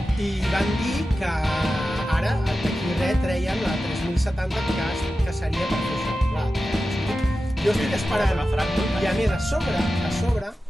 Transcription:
0.09 0.30 C2 medium
0.09 kick medium
0.09 crash medium
0.42 0.53 C2 medium
0.42 0.59 C3 medium
0.42 0.59 G3 medium
0.42 0.60 A#3 medium
0.42 0.60 E4 medium
0.42 1.13 A#4 medium
0.42 closed hi-hat medium
0.59 0.80 E2 medium
0.59 0.99 C3 medium
0.59 0.99 G3 medium
0.59 0.99 A#3 medium
0.59 0.99 E4 medium
0.59 snare loud
0.59 closed hi-hat medium
0.93 1.04 E2 medium
0.93 closed hi-hat medium
1.11 1.32 G2 medium
1.11 1.45 G4 medium
1.11 kick loud
1.11 closed hi-hat medium
1.44 1.55 G2 medium
1.44 1.60 C3 medium
1.44 1.61 G3 medium
1.44 1.61 A#3 medium
1.44 1.62 E4 medium
1.44 closed hi-hat medium
1.48 1.63 C5 medium
1.60 1.82 A#2 medium
1.60 2.01 C3 medium
1.60 2.01 G3 medium
1.60 2.01 A#3 medium
1.60 2.01 E4 medium
1.60 snare medium
1.60 closed hi-hat medium
1.65 1.96 C5 medium
1.95 2.06 A#2 medium
1.95 2.33 C5 medium
1.95 closed hi-hat medium
2.13 2.34 A2 loud
2.13 kick loud
2.13 closed hi-hat medium
2.33 2.97 G4 medium
2.46 2.57 A2 medium
2.46 2.62 C3 medium
2.46 2.63 G3 medium
2.46 2.63 A#3 medium
2.46 2.64 E4 loud
2.46 closed hi-hat medium
2.63 2.85 G2 medium
2.63 3.03 C3 medium
2.63 3.03 G3 medium
2.63 3.03 A#3 medium
2.63 3.03 E4 medium
2.63 snare loud
2.63 closed hi-hat medium
2.97 3.08 G2 medium
2.97 3.27 C4 medium
2.97 snare soft
2.97 closed hi-hat medium
3.14 3.36 A2 medium
3.14 kick loud
3.14 closed hi-hat medium
3.48 3.59 A2 medium
3.48 3.65 C3 medium
3.48 3.65 G3 medium
3.48 3.65 A#3 medium
3.48 3.66 E4 medium
3.48 closed hi-hat medium
3.65 3.87 G2 loud
3.65 4.05 C3 medium
3.65 4.05 G3 medium
3.65 4.05 A#3 medium
3.65 4.05 E4 medium
3.65 snare medium
3.65 closed hi-hat medium
3.99 4.10 G2 medium
3.99 closed hi-hat medium
4.17 4.38 C2 medium
4.17 kick loud
4.17 closed hi-hat medium
4.50 4.61 C2 medium
4.50 4.67 C3 medium
4.50 4.67 G3 medium
4.50 4.68 A#3 medium
4.50 4.68 E4 loud
4.50 5.21 A#4 medium
4.50 closed hi-hat medium
4.67 4.89 E2 medium
4.67 5.07 C3 medium
4.67 5.07 G3 medium
4.67 5.08 A#3 medium
4.67 5.08 E4 medium
4.67 snare loud
4.67 closed hi-hat medium
5.01 5.12 E2 medium
5.01 closed hi-hat medium
5.19 5.40 G2 medium
5.19 5.53 G4 medium
5.19 kick loud
5.19 closed hi-hat medium
5.53 5.64 G2 medium
5.53 5.69 C3 medium
5.53 5.70 G3 medium
5.53 5.70 A#3 medium
5.53 5.70 E4 medium
5.53 5.71 C5 medium
5.53 closed hi-hat soft
5.70 5.91 A#2 medium
5.70 6.09 C3 medium
5.70 6.10 G3 medium
5.70 6.10 A#3 medium
5.70 6.10 E4 medium
5.70 6.04 C5 medium
5.70 snare medium
5.70 closed hi-hat medium
6.04 6.15 A#2 medium
6.04 6.40 C5 medium
6.04 closed hi-hat medium
6.21 6.42 A2 medium
6.21 kick loud
6.21 closed hi-hat medium
6.40 7.05 G4 medium
6.55 6.66 A2 medium
6.55 6.71 C3 medium
6.55 6.72 G3 medium
6.55 6.72 A#3 medium
6.55 6.72 E4 medium
6.55 closed hi-hat medium
6.72 6.93 G2 medium
6.72 7.11 C3 medium
6.72 7.12 G3 medium
6.72 7.12 A#3 medium
6.72 7.12 E4 medium
6.72 snare medium
6.72 closed hi-hat medium
7.05 7.16 G2 medium
7.05 7.35 C4 medium
7.05 snare soft
7.05 closed hi-hat medium
7.24 7.45 A2 medium
7.24 kick loud
7.24 closed hi-hat medium
7.57 7.68 A2 medium
7.57 7.73 C3 medium
7.57 7.74 G3 medium
7.57 7.74 A#3 medium
7.57 7.74 E4 medium
7.57 closed hi-hat medium
7.74 7.95 G2 loud
7.74 8.13 C3 medium
7.74 8.14 G3 medium
7.74 8.14 A#3 medium
7.74 8.14 E4 medium
7.74 snare medium
7.74 closed hi-hat medium
8.08 8.19 G2 medium
8.08 8.26 C5 medium
8.08 closed hi-hat medium
8.25 8.46 G1 medium
8.25 8.59 A4 medium
8.25 kick loud
8.25 closed hi-hat medium
8.59 8.69 G1 medium
8.59 8.76 G2 medium
8.59 8.76 F3 medium
8.59 8.77 B3 medium
8.59 8.76 D4 medium
8.59 9.26 D5 medium
8.59 closed hi-hat medium
8.75 8.97 B1 medium
8.75 9.16 G2 medium
8.75 9.16 F3 medium
8.75 9.16 B3 medium
8.75 9.16 D4 medium
8.75 snare loud
8.75 closed hi-hat medium
9.09 9.20 B1 medium
9.09 closed hi-hat medium
9.27 9.48 D2 medium
9.27 10.27 F5 medium
9.27 kick loud
9.27 closed hi-hat medium
9.61 9.71 D2 medium
9.61 9.77 G2 medium
9.61 9.78 F3 medium
9.61 9.78 B3 medium
9.61 9.78 D4 medium
9.61 closed hi-hat medium
9.78 9.99 F2 medium
9.78 10.17 G2 medium
9.78 10.17 F3 medium
9.78 10.18 B3 medium
9.78 10.18 D4 medium
9.78 snare medium
9.78 closed hi-hat medium
10.11 10.30 F2 medium
10.11 closed hi-hat medium
10.29 10.42 F1 medium
10.29 kick loud
10.29 closed hi-hat medium

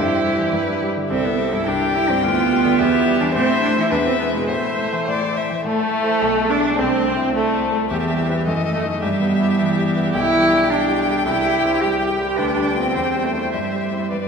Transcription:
0.00 0.51 G2 medium
0.00 0.80 E4 medium
0.00 0.90 G4 soft
0.00 0.53 C5 medium
0.10 0.33 C4 soft
0.24 0.47 G3 soft
0.38 0.53 E3 soft
0.53 1.09 G2 soft
0.53 0.90 B4 soft
0.67 0.90 D4 soft
0.82 1.05 G3 soft
0.97 1.11 D3 soft
1.10 1.66 C2 soft
1.10 1.26 C4 medium
1.10 1.69 A4 soft
1.10 1.63 E5 soft
1.25 1.40 B3 medium
1.25 1.47 E4 soft
1.38 1.62 G3 soft
1.38 1.55 C4 medium
1.53 1.76 G2 soft
1.53 1.68 E4 medium
1.67 2.22 C2 soft
1.67 1.97 D4 medium
1.67 2.25 G4 soft
1.67 2.77 G5 medium
1.81 2.04 E4 soft
1.95 2.18 G3 soft
1.95 2.12 E4 medium
2.10 2.23 G2 soft
2.10 2.24 C4 medium
2.23 2.78 D2 medium
2.23 3.22 B3 medium
2.23 2.80 F4 medium
2.38 2.60 F4 soft
2.51 2.74 G3 soft
2.65 2.79 D3 soft
2.78 3.33 E2 medium
2.78 3.34 G4 medium
2.78 3.34 E5 medium
2.93 3.15 E4 soft
3.08 3.29 G3 soft
3.21 3.35 E3 soft
3.21 3.33 D4 medium
3.34 3.90 A2 medium
3.34 3.62 C4 medium
3.34 3.93 C5 medium
3.34 3.87 E5 medium
3.50 3.72 E4 soft
3.62 3.86 A3 soft
3.62 3.76 D4 medium
3.77 3.92 E3 soft
3.77 3.90 E4 medium
3.91 4.48 E2 medium
3.91 3.97 D4 medium
3.91 4.49 B4 medium
3.91 4.48 E5 medium
4.06 4.19 C4 medium
4.06 4.29 E4 soft
4.19 4.43 G#3 soft
4.19 4.25 B3 medium
4.34 4.49 B2 soft
4.34 4.50 G#3 medium
4.48 5.06 A2 soft
4.48 5.36 A3 medium
4.48 5.44 C5 soft
4.48 5.00 E5 soft
4.64 4.87 E4 soft
4.79 5.02 A3 soft
4.93 5.16 E3 soft
5.07 5.63 A2 soft
5.07 5.38 D5 medium
5.21 5.45 E4 soft
5.36 5.59 A3 soft
5.36 5.65 E5 soft
5.50 5.65 E3 soft
5.64 6.20 A2 medium
5.64 6.51 A3 medium
5.64 6.52 A3 medium
5.83 6.13 A3 soft
6.02 6.19 E4 soft
6.02 6.20 C5 soft
6.22 6.77 B1 medium
6.41 6.71 G#3 soft
6.50 6.78 D4 medium
6.50 6.80 D4 medium
6.50 6.81 D4 medium
6.60 6.77 D4 soft
6.60 6.77 D5 soft
6.78 7.88 C2 medium
6.78 7.34 C4 medium
6.78 7.35 C4 medium
6.98 7.28 A3 soft
7.17 7.46 E4 soft
7.35 7.90 A3 medium
7.35 7.65 A3 soft
7.35 7.90 A3 medium
7.54 7.84 C5 soft
7.73 7.91 A3 soft
7.91 8.45 E2 medium
7.91 8.73 E3 medium
7.91 8.43 G4 soft
7.91 8.43 E5 soft
8.10 8.40 G3 soft
8.29 8.45 E4 soft
8.29 8.46 B4 soft
8.47 9.01 F#2 medium
8.47 8.99 A4 soft
8.47 8.99 D#5 medium
8.66 8.96 A3 soft
8.74 8.82 A3 medium
8.85 9.01 D#4 soft
8.85 9.01 A4 soft
9.02 10.11 G2 medium
9.02 9.60 G3 medium
9.02 11.22 G4 medium
9.02 10.11 E5 medium
9.21 9.51 B3 soft
9.40 9.70 E4 soft
9.59 10.14 E3 medium
9.59 9.88 B3 soft
9.77 10.07 G4 soft
9.96 10.15 B3 soft
10.14 11.23 B1 medium
10.14 10.72 E4 medium
10.14 12.34 G5 medium
10.33 10.63 G3 soft
10.53 10.82 D4 soft
10.71 11.01 G3 soft
10.71 11.26 D4 medium
10.89 11.19 G4 soft
11.08 11.26 G3 soft
11.26 12.35 C2 medium
11.26 11.84 E4 medium
11.26 12.34 G4 medium
11.45 11.75 G3 soft
11.64 11.94 C4 soft
11.82 12.13 G3 soft
11.82 12.39 G4 medium
12.01 12.31 G4 soft
12.20 12.38 G3 soft
12.38 12.93 D2 medium
12.38 12.80 D4 medium
12.38 12.90 B4 soft
12.38 13.49 G5 medium
12.57 12.87 G3 soft
12.76 12.93 B3 soft
12.76 12.93 F4 soft
12.81 13.25 C4 medium
12.95 13.51 E2 soft
12.95 14.07 C5 soft
13.15 13.45 G3 soft
13.23 13.54 A3 medium
13.34 13.51 C4 soft
13.34 13.52 E4 soft
13.52 14.10 G2 soft
13.52 14.28 G3 soft
13.52 14.08 E5 soft
13.74 14.04 G3 soft
13.93 14.10 C4 soft
13.93 14.10 E4 soft
14.11 14.28 G2 soft
14.11 14.28 B4 soft
14.11 14.28 D5 soft

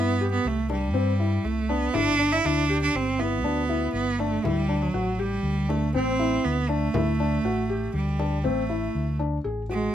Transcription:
0.00 0.38 G2 medium
0.00 0.30 B3 medium
0.00 0.12 E4 medium
0.21 0.54 G4 medium
0.32 0.49 B3 medium
0.45 0.94 C2 medium
0.45 0.70 A3 medium
0.69 1.46 G3 medium
0.69 0.87 D4 medium
0.69 frame drum soft
0.94 1.38 G2 loud
0.94 1.11 C4 medium
1.20 1.54 E4 medium
1.44 1.88 C2 medium
1.44 1.71 A3 medium
1.69 1.96 B3 medium
1.69 1.86 D4 medium
1.93 2.38 G1 medium
1.93 2.34 D4 loud
1.93 2.11 E4 medium
1.93 frame drum medium
2.19 2.36 D4 medium
2.32 2.47 E4 medium
2.45 2.88 D2 medium
2.45 2.82 D4 medium
2.45 2.62 E4 medium
2.69 3.03 G4 medium
2.82 2.97 D4 medium
2.95 3.44 G1 medium
2.95 3.21 C4 medium
3.19 3.93 B3 medium
3.19 3.36 E4 medium
3.19 frame drum soft
3.44 3.87 D2 medium
3.44 3.61 D4 medium
3.69 4.03 E4 medium
3.94 4.37 G1 medium
3.94 4.20 B3 medium
4.19 4.46 A3 medium
4.19 4.37 D4 medium
4.44 4.88 D2 medium
4.44 4.83 G3 medium
4.44 4.61 E4 medium
4.44 frame drum medium
4.69 4.86 D4 medium
4.82 5.21 F#3 medium
4.94 5.37 A1 medium
4.94 5.11 F#4 medium
5.19 5.71 G3 medium
5.19 5.53 G4 medium
5.43 5.96 D2 medium
5.69 5.94 A3 medium
5.69 5.86 D4 medium
5.69 frame drum soft
5.94 6.38 A1 loud
5.94 6.11 C4 medium
5.94 6.46 C4 medium
6.19 6.53 E4 medium
6.44 6.88 D2 medium
6.44 6.70 B3 medium
6.69 7.94 A3 medium
6.69 6.86 D4 medium
6.94 7.38 D2 medium
6.94 7.11 E4 medium
6.94 frame drum medium
7.20 7.37 D4 medium
7.44 7.88 A1 medium
7.44 7.62 F#4 medium
7.69 8.03 G4 medium
7.94 8.46 D2 medium
7.94 8.46 G3 medium
8.19 8.36 D4 medium
8.19 frame drum soft
8.44 8.88 A1 loud
8.44 9.20 A3 medium
8.44 8.61 C4 medium
8.44 frame drum soft
8.69 9.04 E4 medium
8.69 frame drum soft
8.95 9.38 D2 medium
9.19 9.37 D4 medium
9.44 9.88 A1 medium
9.44 9.62 G#4 medium
9.69 9.94 G#3 medium
9.69 9.94 F#4 medium

